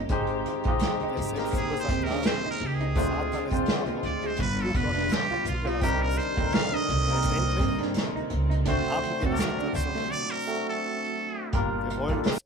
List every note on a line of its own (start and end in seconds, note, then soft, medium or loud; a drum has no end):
0.00 0.12 A#3 medium
0.00 0.12 C#4 medium
0.00 0.11 D#4 medium
0.00 0.12 G4 medium
0.00 0.12 C#5 medium
0.09 0.43 G#1 medium
0.09 2.93 D#3 medium
0.09 4.35 G#3 medium
0.09 0.52 G#3 loud
0.09 4.35 C4 medium
0.09 0.53 C4 loud
0.09 0.53 D#4 loud
0.09 2.93 G4 medium
0.09 0.53 G4 loud
0.09 0.26 G#4 medium
0.09 0.53 C5 loud
0.09 kick loud
0.09 closed hi-hat medium
0.27 closed hi-hat soft
0.46 muted clean electric guitar stroke soft
0.46 closed hi-hat medium
0.46 high conga soft
0.63 0.80 A#1 medium
0.63 1.20 G#3 medium
0.63 1.20 C4 medium
0.63 1.20 D#4 medium
0.63 1.20 G4 medium
0.63 kick medium
0.63 closed hi-hat soft
0.68 0.79 F4 medium
0.68 1.20 D#5 loud
0.79 snare loud
0.79 closed hi-hat medium
0.79 muted conga soft
1.00 1.14 D#4 medium
1.00 closed hi-hat soft
1.00 high conga medium
1.17 1.85 G#1 medium
1.17 muted clean electric guitar stroke soft
1.17 closed hi-hat medium
1.17 high conga medium
1.17 low conga medium
1.36 2.48 G#3 medium
1.36 1.44 A#3 medium
1.36 1.50 A#3 medium
1.36 2.48 D#4 medium
1.36 2.48 G4 medium
1.36 2.49 A#4 medium
1.36 snare soft
1.36 closed hi-hat soft
1.45 2.51 C4 medium
1.51 kick medium
1.51 closed hi-hat medium
1.55 1.78 G#4 medium
1.55 muted clean electric guitar stroke soft
1.80 2.05 C5 medium
1.89 2.22 D#2 medium
1.89 2.04 C4 medium
1.89 kick medium
1.89 closed hi-hat medium
1.89 high conga medium
2.03 2.28 A#4 medium
2.03 closed hi-hat soft
2.10 2.21 D4 medium
2.10 snare soft
2.23 2.49 C5 medium
2.23 snare loud
2.23 closed hi-hat medium
2.23 high conga medium
2.46 2.57 D#4 medium
2.46 high conga medium
2.51 2.68 A#4 loud
2.60 2.96 C#2 medium
2.60 muted clean electric guitar stroke medium
2.60 open hi-hat soft
2.60 low conga medium
2.67 2.76 G4 medium
2.74 3.45 G#4 medium
2.80 2.92 D#4 medium
2.80 closed hi-hat soft
2.95 3.29 D2 loud
2.95 5.79 D3 medium
2.95 3.39 G#3 medium
2.95 3.39 C4 medium
2.95 3.11 D4 medium
2.95 3.39 D4 medium
2.95 4.38 F4 medium
2.95 3.39 F4 medium
2.95 3.39 C5 loud
2.95 kick medium
2.95 closed hi-hat medium
3.32 muted clean electric guitar stroke soft
3.32 closed hi-hat medium
3.32 muted conga soft
3.32 high conga soft
3.50 3.66 D#2 medium
3.50 4.39 G#3 medium
3.50 3.64 C4 medium
3.50 4.39 C4 medium
3.50 4.40 D4 medium
3.50 4.40 F4 medium
3.50 4.40 C5 medium
3.50 kick medium
3.50 closed hi-hat soft
3.66 snare loud
3.66 closed hi-hat medium
3.66 muted conga soft
3.86 3.99 A#3 medium
3.86 closed hi-hat soft
3.86 high conga medium
4.03 4.36 D2 medium
4.03 4.28 D5 medium
4.03 muted clean electric guitar stroke soft
4.03 closed hi-hat soft
4.03 muted conga soft
4.03 high conga medium
4.03 low conga medium
4.22 4.35 G#3 medium
4.22 closed hi-hat soft
4.27 4.41 C5 medium
4.36 4.72 G1 loud
4.36 5.81 G3 medium
4.36 5.81 B3 medium
4.36 5.81 F4 medium
4.36 muted clean electric guitar stroke soft
4.36 kick medium
4.36 closed hi-hat medium
4.42 4.63 B4 loud
4.59 4.78 A4 medium
4.59 closed hi-hat soft
4.74 5.07 F1 medium
4.74 5.59 G3 medium
4.74 4.89 B3 medium
4.74 5.60 B3 medium
4.74 5.60 D4 medium
4.74 5.60 F4 medium
4.74 5.14 B4 medium
4.74 5.60 B4 medium
4.74 kick medium
4.74 closed hi-hat medium
4.74 muted conga soft
4.74 high conga medium
4.93 5.06 D4 medium
4.93 snare soft
4.93 closed hi-hat soft
5.09 snare loud
5.09 closed hi-hat medium
5.09 muted conga soft
5.09 high conga medium
5.13 5.47 G4 medium
5.30 5.42 F4 medium
5.30 high conga medium
5.45 5.82 B1 medium
5.45 5.69 F4 medium
5.45 muted clean electric guitar stroke soft
5.45 closed hi-hat medium
5.45 muted conga soft
5.45 low conga medium
5.65 5.82 D#4 medium
5.65 5.77 F4 medium
5.65 closed hi-hat soft
5.80 6.15 C2 medium
5.80 11.49 C3 medium
5.80 8.65 D#3 medium
5.80 6.25 G3 medium
5.80 8.65 A#3 medium
5.80 5.96 C4 medium
5.80 11.49 C4 medium
5.80 6.25 C4 medium
5.80 6.25 D4 medium
5.80 6.25 D#4 medium
5.80 6.03 G4 loud
5.80 6.25 A#4 loud
5.80 kick medium
5.80 closed hi-hat medium
6.02 6.19 A#4 medium
6.17 6.56 C5 loud
6.17 muted clean electric guitar stroke soft
6.17 closed hi-hat medium
6.17 muted conga soft
6.17 high conga soft
6.37 6.52 D2 medium
6.37 6.92 G3 medium
6.37 6.49 A#3 medium
6.37 6.92 C4 medium
6.37 6.92 D4 medium
6.37 6.92 D#4 medium
6.37 kick medium
6.37 closed hi-hat soft
6.41 6.45 A4 medium
6.47 6.96 A#4 medium
6.52 6.76 F5 loud
6.52 snare loud
6.52 closed hi-hat medium
6.72 6.84 D4 medium
6.72 7.81 D#5 loud
6.72 high conga medium
6.88 7.57 C2 loud
6.88 muted clean electric guitar stroke soft
6.88 closed hi-hat medium
6.88 muted conga soft
6.88 high conga medium
6.88 low conga medium
7.08 8.20 G3 medium
7.08 7.20 A#3 medium
7.08 8.20 A#3 medium
7.08 8.20 C4 medium
7.08 8.20 D#4 medium
7.08 closed hi-hat soft
7.12 8.21 A#4 medium
7.22 muted clean electric guitar stroke soft
7.22 kick medium
7.22 closed hi-hat medium
7.59 7.93 G2 medium
7.59 7.74 C4 medium
7.59 kick medium
7.59 closed hi-hat medium
7.59 muted conga soft
7.59 high conga medium
7.78 7.91 D4 medium
7.78 snare soft
7.78 closed hi-hat soft
7.94 snare loud
7.94 closed hi-hat medium
7.94 muted conga soft
7.94 high conga medium
8.15 8.27 D#4 medium
8.15 closed hi-hat soft
8.15 high conga medium
8.30 8.65 C#2 medium
8.30 muted clean electric guitar stroke soft
8.30 closed hi-hat medium
8.30 low conga medium
8.50 8.62 D#4 medium
8.50 closed hi-hat soft
8.65 9.00 D2 loud
8.65 11.51 F#3 medium
8.65 9.09 A3 loud
8.65 9.10 C4 loud
8.65 8.81 D4 medium
8.65 9.10 D4 medium
8.65 9.10 F#4 medium
8.65 9.20 C5 medium
8.65 9.11 C5 loud
8.65 kick loud
8.65 closed hi-hat medium
9.02 muted clean electric guitar stroke soft
9.02 closed hi-hat medium
9.02 muted conga soft
9.02 high conga soft
9.21 9.38 D#2 medium
9.21 10.19 F#3 medium
9.21 9.34 C4 medium
9.21 10.20 C4 medium
9.21 10.20 D4 medium
9.21 9.72 A#4 medium
9.21 kick medium
9.21 closed hi-hat soft
9.26 10.20 F#4 medium
9.26 9.31 C5 medium
9.33 10.23 D5 medium
9.37 snare loud
9.37 closed hi-hat medium
9.57 9.70 D4 medium
9.57 high conga medium
9.73 10.08 D2 loud
9.73 10.13 C5 loud
9.73 muted clean electric guitar stroke soft
9.73 closed hi-hat medium
9.73 high conga medium
9.73 low conga medium
9.93 10.06 A3 medium
9.93 snare soft
9.93 closed hi-hat soft
10.11 10.32 D5 loud
10.31 10.66 A#4 loud
10.47 11.31 A3 medium
10.47 11.31 C4 medium
10.47 11.31 D4 medium
10.47 11.31 F#4 medium
10.47 11.32 A4 medium
10.69 11.51 A4 medium
11.53 12.05 G1 medium
11.53 11.96 G3 loud
11.53 11.96 A#3 loud
11.53 11.96 D4 medium
11.53 11.96 F4 loud
11.53 11.68 G4 medium
11.53 11.96 A#4 loud
11.53 kick loud
11.53 closed hi-hat medium
11.90 muted clean electric guitar stroke soft
11.90 closed hi-hat medium
11.90 high conga soft
12.08 12.38 G3 medium
12.08 12.38 A#3 medium
12.08 12.38 D4 medium
12.08 12.21 F4 medium
12.08 12.38 F4 medium
12.08 12.38 A4 medium
12.08 kick medium
12.08 closed hi-hat soft
12.24 snare loud
12.24 closed hi-hat medium